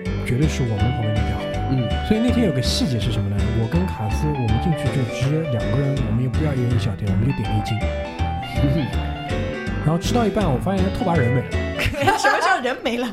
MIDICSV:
0, 0, Header, 1, 5, 480
1, 0, Start_track
1, 0, Tempo, 370142
1, 64, Time_signature, 4, 2, 24, 8
1, 15349, End_track
2, 0, Start_track
2, 0, Title_t, "Clean electric guitar"
2, 0, Program_c, 0, 27
2, 0, Note_on_c, 0, 69, 109
2, 515, Note_off_c, 0, 69, 0
2, 1010, Note_on_c, 0, 78, 105
2, 1317, Note_off_c, 0, 78, 0
2, 1329, Note_on_c, 0, 74, 84
2, 1496, Note_off_c, 0, 74, 0
2, 1503, Note_on_c, 0, 78, 94
2, 1804, Note_off_c, 0, 78, 0
2, 1816, Note_on_c, 0, 74, 96
2, 1979, Note_off_c, 0, 74, 0
2, 1990, Note_on_c, 0, 78, 97
2, 2287, Note_off_c, 0, 78, 0
2, 2307, Note_on_c, 0, 74, 96
2, 2465, Note_off_c, 0, 74, 0
2, 2473, Note_on_c, 0, 78, 95
2, 2768, Note_off_c, 0, 78, 0
2, 2788, Note_on_c, 0, 74, 93
2, 2945, Note_off_c, 0, 74, 0
2, 2960, Note_on_c, 0, 74, 118
2, 4347, Note_off_c, 0, 74, 0
2, 4849, Note_on_c, 0, 81, 105
2, 5151, Note_off_c, 0, 81, 0
2, 5151, Note_on_c, 0, 79, 100
2, 5310, Note_off_c, 0, 79, 0
2, 5315, Note_on_c, 0, 81, 109
2, 5628, Note_off_c, 0, 81, 0
2, 5639, Note_on_c, 0, 80, 104
2, 5809, Note_off_c, 0, 80, 0
2, 5818, Note_on_c, 0, 79, 97
2, 6119, Note_off_c, 0, 79, 0
2, 6123, Note_on_c, 0, 74, 108
2, 6298, Note_off_c, 0, 74, 0
2, 6298, Note_on_c, 0, 72, 100
2, 6594, Note_off_c, 0, 72, 0
2, 6599, Note_on_c, 0, 74, 103
2, 6759, Note_off_c, 0, 74, 0
2, 6759, Note_on_c, 0, 72, 105
2, 7057, Note_off_c, 0, 72, 0
2, 7062, Note_on_c, 0, 74, 113
2, 7705, Note_off_c, 0, 74, 0
2, 9466, Note_on_c, 0, 81, 116
2, 9641, Note_off_c, 0, 81, 0
2, 9649, Note_on_c, 0, 79, 97
2, 9954, Note_off_c, 0, 79, 0
2, 9955, Note_on_c, 0, 77, 102
2, 10124, Note_off_c, 0, 77, 0
2, 10130, Note_on_c, 0, 74, 94
2, 10434, Note_off_c, 0, 74, 0
2, 10439, Note_on_c, 0, 81, 107
2, 10608, Note_off_c, 0, 81, 0
2, 10614, Note_on_c, 0, 79, 100
2, 10917, Note_off_c, 0, 79, 0
2, 10927, Note_on_c, 0, 77, 105
2, 11088, Note_off_c, 0, 77, 0
2, 11093, Note_on_c, 0, 74, 99
2, 11385, Note_on_c, 0, 81, 105
2, 11396, Note_off_c, 0, 74, 0
2, 11561, Note_off_c, 0, 81, 0
2, 11569, Note_on_c, 0, 77, 83
2, 11859, Note_off_c, 0, 77, 0
2, 11875, Note_on_c, 0, 77, 97
2, 12039, Note_on_c, 0, 72, 106
2, 12046, Note_off_c, 0, 77, 0
2, 12349, Note_off_c, 0, 72, 0
2, 12353, Note_on_c, 0, 67, 103
2, 13457, Note_off_c, 0, 67, 0
2, 14267, Note_on_c, 0, 78, 102
2, 14443, Note_off_c, 0, 78, 0
2, 14445, Note_on_c, 0, 71, 110
2, 14768, Note_off_c, 0, 71, 0
2, 14768, Note_on_c, 0, 69, 102
2, 14934, Note_off_c, 0, 69, 0
2, 14945, Note_on_c, 0, 76, 99
2, 15234, Note_off_c, 0, 76, 0
2, 15239, Note_on_c, 0, 74, 122
2, 15349, Note_off_c, 0, 74, 0
2, 15349, End_track
3, 0, Start_track
3, 0, Title_t, "Steel-string acoustic guitar"
3, 0, Program_c, 1, 25
3, 69, Note_on_c, 1, 55, 94
3, 527, Note_off_c, 1, 55, 0
3, 542, Note_on_c, 1, 55, 97
3, 557, Note_on_c, 1, 59, 108
3, 566, Note_on_c, 1, 64, 103
3, 841, Note_off_c, 1, 55, 0
3, 844, Note_off_c, 1, 64, 0
3, 848, Note_off_c, 1, 59, 0
3, 860, Note_on_c, 1, 64, 66
3, 880, Note_on_c, 1, 59, 52
3, 1020, Note_off_c, 1, 64, 0
3, 1030, Note_off_c, 1, 59, 0
3, 1031, Note_on_c, 1, 50, 91
3, 1506, Note_on_c, 1, 55, 87
3, 1514, Note_on_c, 1, 59, 91
3, 1530, Note_on_c, 1, 64, 86
3, 1953, Note_off_c, 1, 50, 0
3, 1968, Note_off_c, 1, 55, 0
3, 1972, Note_off_c, 1, 59, 0
3, 1980, Note_off_c, 1, 64, 0
3, 1996, Note_on_c, 1, 55, 87
3, 2450, Note_off_c, 1, 55, 0
3, 2466, Note_on_c, 1, 55, 84
3, 2475, Note_on_c, 1, 59, 94
3, 2485, Note_on_c, 1, 64, 93
3, 2762, Note_off_c, 1, 55, 0
3, 2765, Note_off_c, 1, 64, 0
3, 2767, Note_off_c, 1, 59, 0
3, 2780, Note_on_c, 1, 64, 69
3, 2801, Note_on_c, 1, 59, 53
3, 2939, Note_off_c, 1, 64, 0
3, 2949, Note_off_c, 1, 59, 0
3, 2955, Note_on_c, 1, 50, 86
3, 3429, Note_on_c, 1, 55, 87
3, 3438, Note_on_c, 1, 59, 88
3, 3443, Note_on_c, 1, 64, 91
3, 3723, Note_off_c, 1, 55, 0
3, 3728, Note_off_c, 1, 59, 0
3, 3730, Note_off_c, 1, 64, 0
3, 3744, Note_on_c, 1, 64, 59
3, 3763, Note_on_c, 1, 59, 49
3, 3874, Note_off_c, 1, 50, 0
3, 3901, Note_off_c, 1, 64, 0
3, 3910, Note_off_c, 1, 59, 0
3, 3912, Note_on_c, 1, 55, 94
3, 4376, Note_off_c, 1, 55, 0
3, 4391, Note_on_c, 1, 55, 96
3, 4404, Note_on_c, 1, 59, 97
3, 4412, Note_on_c, 1, 64, 94
3, 4684, Note_off_c, 1, 55, 0
3, 4684, Note_off_c, 1, 64, 0
3, 4690, Note_off_c, 1, 59, 0
3, 4699, Note_on_c, 1, 64, 64
3, 4722, Note_on_c, 1, 59, 56
3, 4858, Note_off_c, 1, 64, 0
3, 4869, Note_off_c, 1, 59, 0
3, 5333, Note_on_c, 1, 49, 81
3, 5799, Note_off_c, 1, 49, 0
3, 5812, Note_on_c, 1, 50, 94
3, 6281, Note_off_c, 1, 50, 0
3, 6296, Note_on_c, 1, 50, 95
3, 6300, Note_on_c, 1, 57, 95
3, 6313, Note_on_c, 1, 59, 102
3, 6318, Note_on_c, 1, 66, 97
3, 6590, Note_off_c, 1, 66, 0
3, 6596, Note_off_c, 1, 50, 0
3, 6597, Note_off_c, 1, 57, 0
3, 6604, Note_off_c, 1, 59, 0
3, 6606, Note_on_c, 1, 66, 66
3, 6629, Note_on_c, 1, 59, 54
3, 6771, Note_off_c, 1, 66, 0
3, 6777, Note_on_c, 1, 45, 88
3, 6782, Note_off_c, 1, 59, 0
3, 7258, Note_on_c, 1, 50, 91
3, 7265, Note_on_c, 1, 57, 90
3, 7273, Note_on_c, 1, 59, 93
3, 7284, Note_on_c, 1, 66, 97
3, 7554, Note_off_c, 1, 66, 0
3, 7556, Note_off_c, 1, 50, 0
3, 7560, Note_off_c, 1, 57, 0
3, 7564, Note_off_c, 1, 59, 0
3, 7570, Note_on_c, 1, 66, 59
3, 7591, Note_on_c, 1, 59, 48
3, 7704, Note_off_c, 1, 45, 0
3, 7732, Note_off_c, 1, 66, 0
3, 7737, Note_on_c, 1, 45, 101
3, 7743, Note_off_c, 1, 59, 0
3, 8217, Note_on_c, 1, 52, 90
3, 8230, Note_on_c, 1, 57, 95
3, 8234, Note_on_c, 1, 61, 89
3, 8240, Note_on_c, 1, 66, 95
3, 8502, Note_off_c, 1, 66, 0
3, 8515, Note_off_c, 1, 52, 0
3, 8518, Note_on_c, 1, 66, 67
3, 8522, Note_off_c, 1, 57, 0
3, 8524, Note_off_c, 1, 61, 0
3, 8540, Note_on_c, 1, 61, 56
3, 8664, Note_off_c, 1, 45, 0
3, 8686, Note_off_c, 1, 66, 0
3, 8692, Note_on_c, 1, 52, 84
3, 8697, Note_off_c, 1, 61, 0
3, 9158, Note_off_c, 1, 52, 0
3, 9167, Note_on_c, 1, 54, 88
3, 9635, Note_off_c, 1, 54, 0
3, 9659, Note_on_c, 1, 55, 89
3, 10108, Note_off_c, 1, 55, 0
3, 10124, Note_on_c, 1, 55, 90
3, 10132, Note_on_c, 1, 59, 89
3, 10145, Note_on_c, 1, 64, 96
3, 10419, Note_off_c, 1, 64, 0
3, 10428, Note_off_c, 1, 55, 0
3, 10433, Note_off_c, 1, 59, 0
3, 10435, Note_on_c, 1, 64, 64
3, 10458, Note_on_c, 1, 59, 58
3, 10604, Note_off_c, 1, 64, 0
3, 10616, Note_off_c, 1, 59, 0
3, 10618, Note_on_c, 1, 47, 92
3, 11081, Note_off_c, 1, 47, 0
3, 11099, Note_on_c, 1, 52, 94
3, 11561, Note_off_c, 1, 52, 0
3, 11580, Note_on_c, 1, 50, 103
3, 12035, Note_off_c, 1, 50, 0
3, 12050, Note_on_c, 1, 50, 95
3, 12060, Note_on_c, 1, 57, 96
3, 12065, Note_on_c, 1, 59, 95
3, 12072, Note_on_c, 1, 66, 96
3, 12352, Note_off_c, 1, 50, 0
3, 12353, Note_off_c, 1, 66, 0
3, 12357, Note_off_c, 1, 57, 0
3, 12359, Note_off_c, 1, 59, 0
3, 12369, Note_on_c, 1, 66, 67
3, 12386, Note_on_c, 1, 59, 58
3, 12531, Note_off_c, 1, 66, 0
3, 12535, Note_on_c, 1, 55, 94
3, 12540, Note_off_c, 1, 59, 0
3, 12999, Note_off_c, 1, 55, 0
3, 13015, Note_on_c, 1, 55, 83
3, 13029, Note_on_c, 1, 59, 106
3, 13036, Note_on_c, 1, 64, 105
3, 13310, Note_off_c, 1, 64, 0
3, 13314, Note_off_c, 1, 55, 0
3, 13322, Note_off_c, 1, 59, 0
3, 13326, Note_on_c, 1, 64, 63
3, 13346, Note_on_c, 1, 59, 59
3, 13490, Note_off_c, 1, 64, 0
3, 13497, Note_on_c, 1, 45, 104
3, 13500, Note_off_c, 1, 59, 0
3, 13969, Note_on_c, 1, 52, 98
3, 13974, Note_on_c, 1, 57, 101
3, 13986, Note_on_c, 1, 66, 99
3, 13987, Note_on_c, 1, 61, 109
3, 14272, Note_off_c, 1, 52, 0
3, 14274, Note_off_c, 1, 57, 0
3, 14275, Note_off_c, 1, 66, 0
3, 14281, Note_off_c, 1, 61, 0
3, 14290, Note_on_c, 1, 66, 68
3, 14313, Note_on_c, 1, 61, 60
3, 14424, Note_off_c, 1, 45, 0
3, 14453, Note_off_c, 1, 66, 0
3, 14461, Note_on_c, 1, 40, 97
3, 14464, Note_off_c, 1, 61, 0
3, 14930, Note_on_c, 1, 52, 97
3, 14939, Note_on_c, 1, 57, 85
3, 14943, Note_on_c, 1, 61, 102
3, 14957, Note_on_c, 1, 66, 108
3, 15233, Note_off_c, 1, 52, 0
3, 15234, Note_off_c, 1, 66, 0
3, 15238, Note_off_c, 1, 57, 0
3, 15239, Note_off_c, 1, 61, 0
3, 15250, Note_on_c, 1, 66, 62
3, 15273, Note_on_c, 1, 61, 53
3, 15349, Note_off_c, 1, 40, 0
3, 15349, Note_off_c, 1, 61, 0
3, 15349, Note_off_c, 1, 66, 0
3, 15349, End_track
4, 0, Start_track
4, 0, Title_t, "Upright bass"
4, 0, Program_c, 2, 32
4, 74, Note_on_c, 2, 31, 95
4, 337, Note_off_c, 2, 31, 0
4, 550, Note_on_c, 2, 38, 98
4, 815, Note_off_c, 2, 38, 0
4, 1032, Note_on_c, 2, 40, 112
4, 1296, Note_off_c, 2, 40, 0
4, 1509, Note_on_c, 2, 38, 99
4, 1775, Note_off_c, 2, 38, 0
4, 1987, Note_on_c, 2, 31, 95
4, 2253, Note_off_c, 2, 31, 0
4, 2475, Note_on_c, 2, 38, 95
4, 2737, Note_off_c, 2, 38, 0
4, 2960, Note_on_c, 2, 40, 113
4, 3220, Note_off_c, 2, 40, 0
4, 3433, Note_on_c, 2, 38, 94
4, 3696, Note_off_c, 2, 38, 0
4, 3901, Note_on_c, 2, 31, 99
4, 4169, Note_off_c, 2, 31, 0
4, 4373, Note_on_c, 2, 38, 91
4, 4644, Note_off_c, 2, 38, 0
4, 4853, Note_on_c, 2, 40, 107
4, 5124, Note_off_c, 2, 40, 0
4, 5327, Note_on_c, 2, 37, 99
4, 5600, Note_off_c, 2, 37, 0
4, 5818, Note_on_c, 2, 38, 99
4, 6086, Note_off_c, 2, 38, 0
4, 6296, Note_on_c, 2, 45, 101
4, 6565, Note_off_c, 2, 45, 0
4, 6766, Note_on_c, 2, 47, 108
4, 7039, Note_off_c, 2, 47, 0
4, 7253, Note_on_c, 2, 31, 94
4, 7523, Note_off_c, 2, 31, 0
4, 7730, Note_on_c, 2, 33, 98
4, 8002, Note_off_c, 2, 33, 0
4, 8213, Note_on_c, 2, 40, 90
4, 8483, Note_off_c, 2, 40, 0
4, 8710, Note_on_c, 2, 43, 109
4, 8972, Note_off_c, 2, 43, 0
4, 9182, Note_on_c, 2, 30, 94
4, 9448, Note_off_c, 2, 30, 0
4, 9656, Note_on_c, 2, 31, 99
4, 9924, Note_off_c, 2, 31, 0
4, 10139, Note_on_c, 2, 38, 102
4, 10406, Note_off_c, 2, 38, 0
4, 10623, Note_on_c, 2, 40, 104
4, 10888, Note_off_c, 2, 40, 0
4, 11100, Note_on_c, 2, 37, 92
4, 11367, Note_off_c, 2, 37, 0
4, 11582, Note_on_c, 2, 38, 106
4, 11848, Note_off_c, 2, 38, 0
4, 12060, Note_on_c, 2, 30, 98
4, 12327, Note_off_c, 2, 30, 0
4, 12536, Note_on_c, 2, 31, 105
4, 12804, Note_off_c, 2, 31, 0
4, 13010, Note_on_c, 2, 32, 100
4, 13282, Note_off_c, 2, 32, 0
4, 13494, Note_on_c, 2, 33, 97
4, 13764, Note_off_c, 2, 33, 0
4, 13979, Note_on_c, 2, 40, 97
4, 14247, Note_off_c, 2, 40, 0
4, 14460, Note_on_c, 2, 43, 110
4, 14728, Note_off_c, 2, 43, 0
4, 14953, Note_on_c, 2, 40, 102
4, 15216, Note_off_c, 2, 40, 0
4, 15349, End_track
5, 0, Start_track
5, 0, Title_t, "Muted upright bass strokes"
5, 383, Note_on_c, 9, 29, 76
5, 512, Note_off_c, 9, 29, 0
5, 1336, Note_on_c, 9, 29, 70
5, 1466, Note_off_c, 9, 29, 0
5, 1817, Note_on_c, 9, 29, 80
5, 1946, Note_off_c, 9, 29, 0
5, 2305, Note_on_c, 9, 29, 69
5, 2435, Note_off_c, 9, 29, 0
5, 3265, Note_on_c, 9, 29, 71
5, 3394, Note_off_c, 9, 29, 0
5, 4208, Note_on_c, 9, 29, 77
5, 4338, Note_off_c, 9, 29, 0
5, 5161, Note_on_c, 9, 29, 77
5, 5291, Note_off_c, 9, 29, 0
5, 5648, Note_on_c, 9, 29, 80
5, 5778, Note_off_c, 9, 29, 0
5, 6130, Note_on_c, 9, 29, 75
5, 6259, Note_off_c, 9, 29, 0
5, 6600, Note_on_c, 9, 29, 76
5, 6729, Note_off_c, 9, 29, 0
5, 7084, Note_on_c, 9, 29, 74
5, 7214, Note_off_c, 9, 29, 0
5, 7570, Note_on_c, 9, 29, 79
5, 7700, Note_off_c, 9, 29, 0
5, 8040, Note_on_c, 9, 29, 77
5, 8170, Note_off_c, 9, 29, 0
5, 8528, Note_on_c, 9, 29, 72
5, 8657, Note_off_c, 9, 29, 0
5, 9011, Note_on_c, 9, 29, 71
5, 9141, Note_off_c, 9, 29, 0
5, 9489, Note_on_c, 9, 29, 75
5, 9619, Note_off_c, 9, 29, 0
5, 9974, Note_on_c, 9, 29, 76
5, 10103, Note_off_c, 9, 29, 0
5, 10455, Note_on_c, 9, 29, 70
5, 10584, Note_off_c, 9, 29, 0
5, 10929, Note_on_c, 9, 29, 74
5, 11058, Note_off_c, 9, 29, 0
5, 11411, Note_on_c, 9, 29, 72
5, 11541, Note_off_c, 9, 29, 0
5, 11896, Note_on_c, 9, 29, 77
5, 12025, Note_off_c, 9, 29, 0
5, 12836, Note_on_c, 9, 29, 73
5, 12966, Note_off_c, 9, 29, 0
5, 13318, Note_on_c, 9, 29, 80
5, 13447, Note_off_c, 9, 29, 0
5, 13813, Note_on_c, 9, 29, 72
5, 13942, Note_off_c, 9, 29, 0
5, 14777, Note_on_c, 9, 29, 77
5, 14907, Note_off_c, 9, 29, 0
5, 15267, Note_on_c, 9, 29, 78
5, 15349, Note_off_c, 9, 29, 0
5, 15349, End_track
0, 0, End_of_file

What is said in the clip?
绝对是我们旁边那家好。嗯，所以那天有个细节是什么呢？我跟卡斯，我们进去就直接两个人，我们也不要一人一小碟，我们就点了一斤。然后吃到一半，我发现拓跋人没了。什么叫人没了？